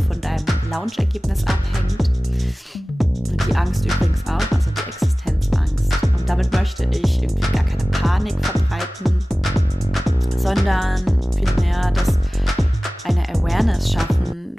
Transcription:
Already playing: analog synth bass F#1
0.13 shaker
0.23 analog synth bass F#1, open hi-hat
0.38 shaker
0.48 analog synth bass A1, kick, clap, shaker
0.62 mid tom, shaker
0.73 open hi-hat
0.88 shaker
0.99 kick, shaker
1.14 shaker
1.24 analog synth bass F#1, kick, open hi-hat
1.38 mid tom, shaker
1.49 kick, clap, shaker
1.64 shaker
1.74 clap, mid tom, open hi-hat
1.89 shaker
2.00 analog synth bass B1, kick, shaker
2.14 shaker
2.24 open hi-hat
2.39 shaker
2.75 high tom
2.89 mid tom
3.00 analog synth bass B1, kick, shaker
3.15 shaker
3.25 analog synth bass F#1, open hi-hat
3.40 clap, mid tom, shaker
3.51 kick, shaker
3.66 shaker
3.76 mid tom, open hi-hat
3.90 clap, shaker
4.01 kick, shaker
4.16 shaker
4.26 analog synth bass F#1, open hi-hat
4.41 clap, shaker
4.52 analog synth bass A1, kick, shaker
4.66 mid tom, shaker
4.77 clap, open hi-hat
4.92 shaker
5.02 kick, shaker
5.17 shaker
5.27 analog synth bass F#1, kick, open hi-hat
5.41 mid tom, shaker
5.53 kick, shaker
5.67 open hi-hat, shaker
5.78 mid tom, open hi-hat
5.92 clap, shaker
6.03 analog synth bass B1, kick, shaker
6.18 shaker
6.28 open hi-hat
6.43 shaker
6.53 analog synth bass A1, kick, clap, shaker
6.68 shaker
6.78 analog synth bass B1, open hi-hat
6.94 shaker
7.04 analog synth bass B1, kick, shaker
7.19 shaker
7.29 analog synth bass F#1, open hi-hat
7.43 clap, mid tom, shaker
7.54 kick, shaker
7.69 shaker
7.80 mid tom, open hi-hat
7.94 clap, shaker
8.05 kick, shaker
8.20 shaker
8.30 analog synth bass F#1, open hi-hat
8.44 clap, shaker
8.55 analog synth bass A1, kick, shaker
8.69 mid tom, shaker
8.80 clap, open hi-hat
8.95 shaker
9.06 kick, shaker
9.20 shaker
9.31 analog synth bass F#1, kick, open hi-hat
9.45 clap, mid tom, shaker
9.56 kick, shaker
9.70 open hi-hat, shaker
9.81 mid tom, open hi-hat
9.95 clap, shaker
10.06 analog synth bass B1, kick, shaker
10.21 shaker
10.31 open hi-hat
10.46 shaker
10.57 analog synth bass B1, kick, clap, shaker
10.71 analog synth bass A1, shaker
10.82 analog synth bass F#1, open hi-hat
10.97 shaker
11.07 analog synth bass B1, kick, shaker
11.22 shaker
11.32 analog synth bass F#1, open hi-hat
11.47 clap, mid tom, shaker
11.58 kick, shaker
11.73 shaker
11.83 mid tom, open hi-hat
11.97 clap, shaker
12.08 kick, shaker
12.23 shaker
12.33 analog synth bass F#1, open hi-hat
12.48 clap, shaker
12.59 analog synth bass A1, kick, shaker
12.73 mid tom, shaker
12.84 clap, open hi-hat
12.99 shaker
13.09 kick, shaker
13.24 shaker
13.34 analog synth bass F#1, kick, open hi-hat
13.49 mid tom, shaker
13.60 kick, shaker
13.74 open hi-hat, shaker
13.85 mid tom, open hi-hat
13.99 clap, shaker
14.10 analog synth bass B1, kick, shaker
14.25 shaker

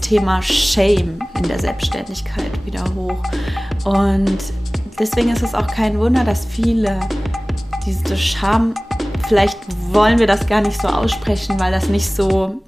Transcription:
Already playing: sub bass A#1
0.02 shaker
0.17 low woodblock, shaker
0.26 sub bass C#2
0.40 sub bass F1
0.50 snare, shaker
0.73 sub bass A#1
0.88 shaker
0.97 kick, shaker
1.21 low woodblock
1.35 sub bass G#1, kick, low woodblock, shaker
1.44 snare, shaker
1.59 kick
1.68 low woodblock
1.83 kick
1.92 low woodblock, shaker
2.06 shaker
2.15 sub bass G#1
2.39 snare, shaker
2.54 kick
2.62 sub bass A#1
2.77 shaker
2.86 sub bass A#1, kick, shaker
3.09 low woodblock
3.24 low woodblock, shaker
3.33 snare, shaker
3.48 kick
3.56 low woodblock
3.71 kick
3.80 shaker
3.94 low woodblock, shaker
4.03 sub bass C#2
4.17 sub bass F1
4.27 snare, shaker
4.49 sub bass A#1
4.65 shaker
4.74 kick, shaker
4.98 low woodblock
5.12 sub bass G#1, kick, low woodblock, shaker
5.21 snare, shaker
5.36 kick
5.44 low woodblock
5.60 kick
5.68 low woodblock, shaker
5.83 shaker
5.92 sub bass D#2
6.16 snare, shaker
6.31 kick
6.40 sub bass A#1
6.54 shaker
6.63 sub bass G#1, kick, shaker
6.87 open hi-hat, low woodblock
7.01 low woodblock, shaker
7.11 snare, shaker
7.26 kick
7.34 open hi-hat, low woodblock
7.49 kick
7.58 shaker
7.73 low woodblock, shaker
7.81 sub bass C2, open hi-hat
7.96 sub bass D#2
8.05 snare, shaker
8.28 sub bass G#1, open hi-hat
8.44 shaker
8.53 kick, shaker
8.76 open hi-hat, low woodblock
8.91 sub bass G#1, kick, low woodblock, shaker
9.00 snare, shaker
9.15 kick
9.24 open hi-hat, low woodblock
9.38 kick
9.47 low woodblock, shaker
9.62 shaker
9.70 sub bass G#1, open hi-hat
9.94 snare, shaker
10.09 kick
10.18 sub bass G#1, open hi-hat
10.33 shaker
10.41 sub bass G#1, kick, shaker
10.65 open hi-hat, low woodblock
10.80 low woodblock, shaker
10.88 snare, shaker
11.03 kick
11.12 open hi-hat, low woodblock
11.27 kick
11.36 shaker
11.50 low woodblock, shaker
11.59 sub bass C2, open hi-hat
11.74 sub bass D#2
11.83 snare, shaker
12.06 sub bass G#1, open hi-hat
12.21 shaker
12.30 kick, shaker

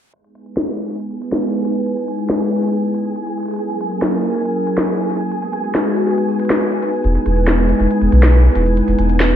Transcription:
0.14 analog synth pad G#3 B3 D#4 E4 B4, synth texture G#4 G#5, closed hi-hat
0.24 closed hi-hat
0.35 closed hi-hat
0.46 closed hi-hat
0.57 snare
0.68 closed hi-hat
0.78 closed hi-hat
0.89 closed hi-hat
1.00 closed hi-hat
1.11 closed hi-hat
1.22 closed hi-hat
1.32 snare
1.43 closed hi-hat
1.46 closed hi-hat
1.49 closed hi-hat
1.51 closed hi-hat
1.65 closed hi-hat
1.76 closed hi-hat
1.86 closed hi-hat
1.97 closed hi-hat
2.08 closed hi-hat
2.19 closed hi-hat
2.30 snare, closed hi-hat
2.51 closed hi-hat
2.57 closed hi-hat
2.62 closed hi-hat
2.67 closed hi-hat
2.73 closed hi-hat
2.94 closed hi-hat
3.05 closed hi-hat
3.16 closed hi-hat
3.27 closed hi-hat
3.37 closed hi-hat
3.40 closed hi-hat
3.43 closed hi-hat
3.46 closed hi-hat
3.48 closed hi-hat
3.51 closed hi-hat
3.54 closed hi-hat
3.56 analog synth pad F#3 C#4, closed hi-hat
3.59 analog synth pad A#3 A#4, closed hi-hat
3.70 closed hi-hat
3.81 closed hi-hat
3.91 closed hi-hat
4.02 snare, closed hi-hat
4.13 closed hi-hat
4.17 closed hi-hat
4.20 closed hi-hat
4.24 closed hi-hat
4.27 closed hi-hat
4.31 closed hi-hat
4.35 closed hi-hat
4.45 closed hi-hat
4.67 closed hi-hat
4.78 snare
4.88 closed hi-hat
5.10 closed hi-hat
5.21 closed hi-hat
5.32 analog synth pad G#3 B3 D#4 F#4 B4, closed hi-hat
5.42 closed hi-hat
5.53 closed hi-hat
5.64 closed hi-hat
5.75 snare, closed hi-hat
5.86 closed hi-hat
5.96 closed hi-hat
6.07 closed hi-hat
6.18 closed hi-hat
6.29 closed hi-hat
6.31 closed hi-hat
6.34 closed hi-hat
6.37 closed hi-hat
6.39 closed hi-hat
6.42 closed hi-hat
6.45 closed hi-hat
6.48 snare, closed hi-hat
6.50 closed hi-hat
6.56 closed hi-hat
6.61 closed hi-hat
6.72 closed hi-hat
6.83 closed hi-hat
6.93 closed hi-hat
6.96 closed hi-hat
6.99 closed hi-hat
7.02 closed hi-hat
7.04 sub bass E1, analog synth pad E4, closed hi-hat
7.15 closed hi-hat
7.26 sub bass E1, closed hi-hat
7.37 closed hi-hat
7.48 snare, closed hi-hat
7.58 closed hi-hat
7.69 closed hi-hat
7.80 sub bass E1, closed hi-hat
7.91 closed hi-hat
8.02 sub bass E1, closed hi-hat
8.12 sub bass B1, closed hi-hat
8.23 snare, closed hi-hat
8.34 closed hi-hat
8.45 closed hi-hat
8.55 sub bass E1, closed hi-hat
8.66 closed hi-hat
8.77 closed hi-hat
8.88 sub bass E1, closed hi-hat
8.99 sub bass E1, closed hi-hat
9.09 closed hi-hat
9.20 snare, closed hi-hat
9.31 closed hi-hat

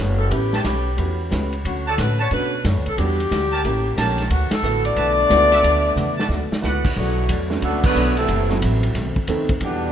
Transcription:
Already playing: hollow-body jazz guitar B3
0.00 upright bass F#1, hollow-body jazz guitar D4 A4 C#5
0.18 saxophone section A4
0.29 upright bass A1, hollow-body jazz guitar A3 C#4 G4, grand piano B3 C#4 E4 G4, saxophone section G4, kick, ride
0.34 hollow-body jazz guitar B4
0.53 trumpet section G4 B4 C#5 A5, snare
0.64 upright bass B1, hollow-body jazz guitar A3 C#4 G4 B4, kick, snare, hi-hat pedal, ride
0.96 upright bass E2, hollow-body jazz guitar A3 C#4 G4 B4, grand piano B3 C#4 E4 F#4, kick, ride
1.30 upright bass C#2, hollow-body jazz guitar A3 C#4 G4 B4, kick, snare, hi-hat pedal, ride
1.53 ride
1.63 upright bass D2, hollow-body jazz guitar D3 A3 C#4 F#4, saxophone section F#4, kick, ride
1.86 trumpet section F#4 C#5 D5 A5, saxophone section A4
1.97 upright bass A2, hollow-body jazz guitar D3 A3 C#4 F#4, saxophone section B4, kick, snare, hi-hat pedal, ride
2.19 trumpet section D4 B4 C#5 A5, saxophone section C#5
2.31 upright bass B2, grand piano A3 C#4 D4 F#4, hollow-body jazz guitar B3 D4 A4 C#5, saxophone section B4, kick, ride
2.64 upright bass F#2, hollow-body jazz guitar B3 D4 A4 C#5, kick, snare, hi-hat pedal, ride
2.76 upright bass D2
2.86 upright bass B1, saxophone section A4, ride
2.97 upright bass E2, hollow-body jazz guitar E3 G3 D4 F#4, grand piano G3 B3 D4 F#4, saxophone section G4, kick, ride
3.20 ride
3.31 upright bass D2, hollow-body jazz guitar E3 G3 D4 F#4, kick, snare, hi-hat pedal, ride
3.52 trumpet section G4 A#4 C#5 A5
3.63 upright bass A1, hollow-body jazz guitar A3 C#4 G4 A#4, grand piano A#3 C#4 E4 G4, kick, ride
3.96 upright bass A#1, hollow-body jazz guitar A3 C#4 G4 A#4, trumpet section G4 A#4 C#5 A5, kick, snare, hi-hat pedal, ride
4.08 snare
4.18 snare, ride
4.29 upright bass D2, hollow-body jazz guitar D3 A3 B3 F#4, saxophone section F#4, kick, ride
4.51 saxophone section A4, muted upright bass stroke, snare, ride
4.62 upright bass A1, hollow-body jazz guitar D3 A3 B3 F#4, grand piano A3 B3 E4 F#4, hi-hat pedal
4.84 trombone section A3 B3 D4, saxophone section D5, ride
4.96 upright bass B1, hollow-body jazz guitar D3 A3 B3 F#4, trumpet section F#4 B4 D5 A5, kick, ride
5.29 upright bass C#2, hollow-body jazz guitar D3 A3 B3 F#4, grand piano A3 B3 E4 F#4, kick, snare, hi-hat pedal, ride
5.51 trumpet section F#4 B4 D5 E5, snare, ride
5.62 upright bass D2, hollow-body jazz guitar D3 A3 B3 F#4, kick, ride
5.95 upright bass E2, hollow-body jazz guitar D3 A3 B3 F#4, hi-hat pedal, mid tom
6.17 trumpet section F#4 B4 D5 A5, snare
6.29 upright bass D2, hollow-body jazz guitar D3 A3 B3 F#4, snare
6.51 muted upright bass stroke, snare
6.62 upright bass C#2, hollow-body jazz guitar D3 A3 B3 F#4, grand piano A3 B3 E4 F#4, trumpet section F#4 B4 D5 F#5, snare, hi-hat pedal
6.85 kick, crash
6.95 upright bass B1, trombone section A2 D3 F#3, hollow-body jazz guitar B2 F#3 A3 D4, saxophone section D3 A3 B3 F#4, kick
7.29 upright bass E2, hollow-body jazz guitar B2 F#3 A3 D4, kick, hi-hat pedal, ride
7.50 grand piano A3 B3 C#4 D4 F#4, snare
7.61 upright bass D2, hollow-body jazz guitar B2 F#3 A3 D4, trombone section D3 F#3 A3, saxophone section F#3 B3 D4 A4, kick, ride
7.84 trombone section D3 F#3 B3, saxophone section A3 D4 F#4 B4, kick, crash
7.95 upright bass B1, hollow-body jazz guitar B2 F#3 A3 D4, hi-hat pedal
8.17 trombone section C3 E3 A3, saxophone section F#3 C4 E4 A4, ride
8.27 upright bass F#1, hollow-body jazz guitar F#2 E3 A3 C4, kick, ride
8.49 grand piano F#3 A3 C4 E4 F#4, snare
8.61 upright bass A1, hollow-body jazz guitar F#2 E3 A3 C4, kick, hi-hat pedal, ride
8.83 ride
8.94 upright bass B1, hollow-body jazz guitar B2 D#3 A3 C4, kick, snare, ride
9.16 muted upright bass stroke, kick
9.27 upright bass D#2, hollow-body jazz guitar B2 D#3 A3 C4, grand piano A3 B3 C4 D#4 A4, kick, hi-hat pedal, ride
9.49 kick, ride
9.60 upright bass E2, trombone section B2 G3 D4, hollow-body jazz guitar E3 B3 D4 G4, saxophone section E3 B3 D4 G4, kick, ride

